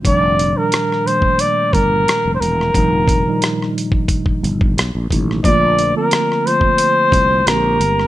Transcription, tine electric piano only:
X:1
M:4/4
L:1/16
Q:"Swing 16ths" 1/4=89
K:Fmix
V:1 name="Tine electric piano" clef=bass
[B,,E,F,G,D]3 [B,,E,F,G,D]3 [B,,E,F,G,A,B,]6- [B,,E,F,G,A,B,] z3 | [B,,E,F,G,E]3 [B,,E,F,G,E]6- [B,,E,F,G,E] z4 [=B,,^D,^F,^A,^D]2 | [D,F,A,B,F]3 [D,F,B,C]3 [D,F,A,B,F]6 [D,_A,B,C^FG]4 |]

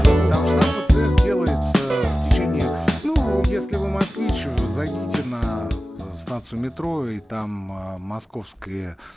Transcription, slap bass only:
X:1
M:4/4
L:1/16
Q:1/4=106
K:Emix
V:1 name="Slap bass" clef=bass
E,,2 E,,3 z D,,2 z2 D,,2 z2 D,,2 | E,,2 E,,3 z D,,2 z2 D,,2 z2 E,,2 | F,,2 F,,3 z E,,2 z2 E,,2 z2 E,,2 | F,,2 F,,3 z E,,2 z2 E,,2 z2 E,,2 |]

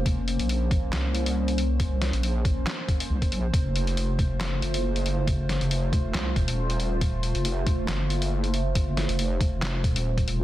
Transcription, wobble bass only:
X:1
M:4/4
L:1/16
Q:"Swing 16ths" 1/4=138
K:Fphr
V:1 name="Wobble bass" clef=bass
F,,,3 B,,,4- B,,, C,,8- | C,,3 B,,,4- B,,, z4 C,, z B,,,2 | F,,,8- F,,,2 G,,,6- | G,,,3 F,,,4- F,,, C,,2 E,,,6- |
E,,,3 F,,,4- F,,, G,,,8- | G,,,3 F,,,6- F,,, E,,,6 |]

